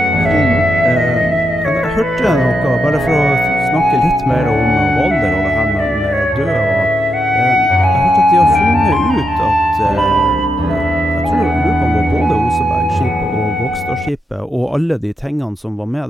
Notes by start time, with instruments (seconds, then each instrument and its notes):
Already playing: harp F#2 G#3 A3 F#4 G#4 B4 C#5 E5 F#5, flute F#5
0.12 harp A1 B3
0.18 harp G#4 B4
0.23 harp C#5, flute E5
0.96 flute D#5
1.31 flute E5
1.48 flute D#5
1.64 flute C#5
1.83 flute A4
2.00 flute B4
2.22 harp B1 C#4
2.28 harp G#4 B4
2.33 harp C#5, flute D#5
2.92 harp B1 C#4
2.97 harp G#4 B4
3.02 harp C#5
3.07 flute F#5
3.76 flute G#5
4.29 harp D2 D4
4.35 harp F#4 A4
4.40 harp C#5, flute F#5
5.10 flute E5
5.79 flute D5
6.12 flute C#5
6.32 harp A2 C#4
6.37 harp G#4 B4
6.43 harp C#5, flute E5
7.13 flute F#5
7.69 harp F#2 C#4
7.75 harp F#4 A#4
7.81 harp F5, flute G#5
8.41 harp D#2 D4
8.46 harp G4 A#4
8.52 harp F5, flute G5
8.74 flute A5
8.92 flute C6
9.10 flute A#5
9.27 flute A5
9.84 harp C2 D4
9.90 harp G4 C5
9.95 harp E5, flute B5
10.57 harp E2 D4
10.63 harp G#4 B4
10.69 harp E5, flute E5
11.24 flute G#5
11.29 harp E2 D4
11.34 harp G#4 B4
11.40 harp E5, flute F#5
12.06 harp E2 B3
12.11 harp F#4 B4
12.17 harp E5, flute G#5
12.89 harp F#2 A3
12.94 harp G#4 B4
13.00 harp E5, flute F#5